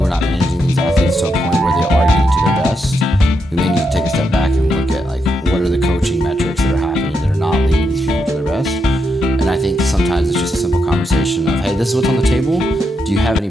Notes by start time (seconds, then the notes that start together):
Already playing: C2
0.04 closed hi-hat
0.12 A1, shekere
0.21 C4 E4 G4, closed hi-hat, low conga
0.31 high conga, low conga
0.40 C2, snare, closed hi-hat, muted conga, low agogo, shekere
0.50 low conga, shekere
0.59 C3, closed hi-hat, low conga, shekere
0.68 high conga, shekere
0.77 C4 E4 D5, muted clean electric guitar stroke, closed hi-hat, low agogo, shekere
0.87 E2 B4, low conga, shekere
0.96 F2 F3 C4 A4 C5, muted clean electric guitar stroke, kick, closed hi-hat, muted conga, low conga, shekere
1.05 C#5, high conga, shekere
1.14 F2 A4, closed hi-hat, low conga
1.24 E5, low conga, shekere
1.34 F3 C4 F4 A4, closed hi-hat, low conga, low agogo, shekere
1.42 G5, low conga, shekere
1.52 A5, snare, closed hi-hat, muted conga, shekere
1.62 F2 B5
1.71 F5, closed hi-hat, low conga, low agogo
1.80 C5, high conga, low conga, shekere
1.90 D2 F3 C4 F4 A4 F5, closed hi-hat, shekere
1.99 A5, shekere
2.08 C2 G3 C4 E4 G4 G5, kick, closed hi-hat, muted conga, low conga, low agogo, shekere
2.18 A5, high conga, shekere
2.28 B5, closed hi-hat
2.37 A1 A5, shekere
2.46 G3 E4 G4 G5, muted clean electric guitar stroke, closed hi-hat, low conga
2.56 high conga, low conga, shekere
2.64 C2, snare, closed hi-hat, muted conga, low agogo, shekere
2.75 low conga
2.83 C3, closed hi-hat, low conga
2.92 high conga, shekere
3.01 G3 C4 E4 G4, snare, closed hi-hat, low agogo
3.12 G2
3.20 D2 E3 A3 D4 A4, kick, closed hi-hat, muted conga, low conga, shekere
3.30 high conga, low conga, shekere
3.40 D2, closed hi-hat
3.48 low conga
3.58 D3 E3 A3 D4 A4, closed hi-hat, low conga, low agogo
3.68 F5, high conga
3.76 E5, snare, closed hi-hat, muted conga, shekere
3.86 D2 D5, shekere
3.96 E5, closed hi-hat, low conga, low agogo
4.05 high conga, shekere
4.13 A1 E3 A3 D4 A4, closed hi-hat, low conga
4.23 shekere
4.32 C2 G3 C4 E4 G4, kick, crash, low agogo
4.53 G4, closed hi-hat
4.70 C2 G3 C4 E4 G4, closed hi-hat
4.90 G4, snare, closed hi-hat, low agogo
4.99 C2
5.09 closed hi-hat
5.26 E2 G3 C4 E4 G4, closed hi-hat, low agogo
5.46 F2 F3 C4 F4 A4, muted clean electric guitar stroke, kick, closed hi-hat
5.64 D2 F4, closed hi-hat
5.73 C2
5.83 F3 F4 A4, muted clean electric guitar stroke, closed hi-hat, low agogo
6.01 A2 F4, snare, closed hi-hat
6.21 F2, closed hi-hat, low agogo
6.39 A2 F3 C4 F4 A4, closed hi-hat
6.58 C2 G3 C4 E4 G4, kick, closed hi-hat, low agogo
6.77 closed hi-hat
6.95 C2 G3 C4 E4 G4, closed hi-hat
7.14 snare, closed hi-hat, low agogo
7.24 G2
7.34 G4, closed hi-hat
7.52 C2 G3 C4 E4 G4, closed hi-hat, low agogo
7.71 D2 A3 E4 A4, kick, closed hi-hat
7.90 C2, closed hi-hat
8.08 D2 A3 E4 A4 D5, closed hi-hat, low agogo
8.18 D3
8.27 A4, snare, closed hi-hat
8.46 D2 E4, closed hi-hat, low agogo
8.65 D2 A3 E4 A4, closed hi-hat
8.84 C2 G3 C4 E4 G4, kick, closed hi-hat, low agogo
9.02 G4, closed hi-hat
9.21 C2 G3 C4 E4 G4, closed hi-hat
9.40 G4, snare, closed hi-hat, low agogo
9.51 C2
9.60 closed hi-hat
9.78 C2 G3 C4 E4 G4, closed hi-hat, low agogo
9.97 F2 F3 C4 F4 A4, kick, closed hi-hat
10.16 D2 F4, closed hi-hat
10.25 C2
10.34 F3 C4 F4, closed hi-hat, low agogo
10.53 A2 F4, snare, closed hi-hat
10.72 F2, closed hi-hat, low agogo
10.90 G2 F3 C4 F4, muted clean electric guitar stroke, closed hi-hat
11.10 C2 G3 C4 E4 G4, kick, closed hi-hat, low agogo
11.30 closed hi-hat
11.47 C2 G3 C4 E4 G4, closed hi-hat
11.67 G4, snare, closed hi-hat, low agogo
11.76 G2
11.86 G4, closed hi-hat
12.03 C3 G3 C4 E4 G4, closed hi-hat, low agogo
12.23 D2 A3 E4 A4, kick, closed hi-hat
12.42 C2, snare, closed hi-hat
12.60 D2 A3 E4 G4 A4, closed hi-hat, low agogo
12.70 D3
12.80 A4, snare, closed hi-hat
12.98 D2 E4, closed hi-hat, low agogo
13.16 D2 A3 E4 A4, closed hi-hat
13.35 G3 C4